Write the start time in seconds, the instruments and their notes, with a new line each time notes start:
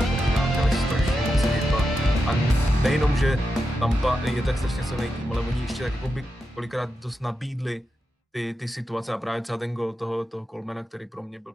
0.01 picked electric bass F1, distorted electric guitar F2 C3 F3 F4, lead electric guitar C5 G5, snare, ride
0.07 distorted electric guitar C4
0.11 distorted electric guitar C4 F4
0.18 picked electric bass F1, distorted electric guitar F2 C3 F3 C4 F4, lead electric guitar E5 G5, ride
0.25 distorted electric guitar C4 F4, kick
0.34 picked electric bass F1, distorted electric guitar F2 C3 C4 F4, lead electric guitar C5 F5, kick, ride
0.42 distorted electric guitar C4 F4
0.51 picked electric bass F1, distorted electric guitar F2 C3 F3 C4 F4, ride
0.58 distorted electric guitar C4 F4
0.63 distorted electric guitar C4 F4, kick
0.71 picked electric bass F1, distorted electric guitar F2 C3 F3 C4 F4, lead electric guitar C5 E5, snare, ride
0.81 distorted electric guitar C4 F4
0.89 picked electric bass E1, distorted electric guitar F2 C3, ride
0.99 kick
1.07 picked electric bass D1, distorted electric guitar D2 A2 D3 A3 F4, lead electric guitar A4 D5, kick, ride
1.14 distorted electric guitar A3 F4
1.22 distorted electric guitar D2 A2 A3 F4, ride
1.26 picked electric bass D1, distorted electric guitar A3
1.32 distorted electric guitar F4, kick
1.37 distorted electric guitar A3 F4
1.42 picked electric bass D1, distorted electric guitar D2 A2 D3 A3, snare, ride
1.47 distorted electric guitar A3 F4
1.56 distorted electric guitar D3 A3 F4
1.60 picked electric bass D1, distorted electric guitar D2 A2 F4, ride
1.66 distorted electric guitar A3, kick
1.71 distorted electric guitar A3 F4
1.77 picked electric bass D1, distorted electric guitar D2 A2 F4, kick, ride
1.82 distorted electric guitar A3
1.87 distorted electric guitar A3 F4
1.94 picked electric bass D1, distorted electric guitar D2 A2 D3 A3 F4, ride
2.03 distorted electric guitar A3 F4, kick
2.10 distorted electric guitar D2 A2 A3 F4
2.14 picked electric bass D1, distorted electric guitar D3 F4, snare
2.20 distorted electric guitar A3
2.26 distorted electric guitar A3 F4
2.31 picked electric bass D1, distorted electric guitar D2 A2 A3 F4, floor tom
2.42 distorted electric guitar A3 F4
2.48 picked electric bass D1, distorted electric guitar D2 A2 D3, kick, crash
2.67 picked electric bass E1, distorted electric guitar E2 B2 E3, kick
2.84 picked electric bass D1, distorted electric guitar D2 A2 D3, snare, crash
3.02 picked electric bass E1, distorted electric guitar E2 B2 E3, kick
3.20 picked electric bass D1, distorted electric guitar D2 A2, kick, crash
3.37 picked electric bass A#1, distorted electric guitar A#2 F3 A#3
3.55 picked electric bass D1, distorted electric guitar D2 A2 D3, snare, crash
3.74 picked electric bass D1, distorted electric guitar D2 A2
3.91 picked electric bass E1, distorted electric guitar E2 B2 E3, kick, crash
4.27 picked electric bass C2, distorted electric guitar C3 G3 C4, snare, crash
4.44 picked electric bass D1, distorted electric guitar D2 A2 D3, kick
4.62 picked electric bass C2, distorted electric guitar C3 G3 C4, kick, crash
4.79 picked electric bass F1, distorted electric guitar F2 C3 F3
4.97 picked electric bass D1, distorted electric guitar D2 A2 D3, snare, crash
5.16 picked electric bass D1, distorted electric guitar D2 A2
5.32 picked electric bass D1, distorted electric guitar D2 A2 D3, kick, crash
5.50 picked electric bass E1, distorted electric guitar E2 B2 E3, kick
5.69 picked electric bass D1, distorted electric guitar D2 A2 D3, snare, crash
5.87 picked electric bass E1, distorted electric guitar E2 B2 E3, kick
6.05 picked electric bass D1, distorted electric guitar D2 A2, kick, crash
6.23 picked electric bass A#1, distorted electric guitar A#2 F3 A#3
6.40 picked electric bass D1, distorted electric guitar D2 A2 D3, snare, crash
6.59 picked electric bass D1, distorted electric guitar D2 A2
6.77 picked electric bass E1, distorted electric guitar E2 B2 E3, snare
6.95 snare
7.11 picked electric bass C2, distorted electric guitar C3 G3 C4, kick
7.29 picked electric bass D1, distorted electric guitar D2 A2 D3, high tom
7.47 picked electric bass A1, distorted electric guitar A2 E3 A3, mid tom
7.65 picked electric bass D1, distorted electric guitar D2 A2 D3, kick
7.83 floor tom
8.00 picked electric bass C2, distorted electric guitar C3 G3 C4, floor tom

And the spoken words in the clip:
A v tom finále dělali strašně moc chyb. A, a nejenom, že Tampa je tak strašně silný tým, ale oni ještě tak jako by kolikrát dost nabídli ty, ty situace a právě třeba ten gol toho, toho Kolmena, který pro mě byl